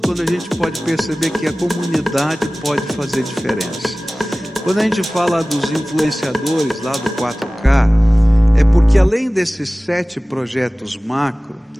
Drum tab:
HH |--x---x---x---x-|--x---x---x---x-|--x---x---x---x-|--x---x---x-----|
SH |xxxxxxxxxxxxxxxx|xxxxxxxxxxxxxxxx|xxxxxxxxxxxxxxxx|xxxxxxxxxxxxxx--|
SD |--r--r--r--r--r-|-r--r--r--r--r--|r--r--r--r--r--r|--r--r--r--r----|
BD |o---o---o---o---|o---o---o---o---|o---o---o---o---|o---o---o---o-o-|

HH |----------------|----------------|
SH |----------------|----------------|
SD |----------------|----------------|
BD |----------------|----------------|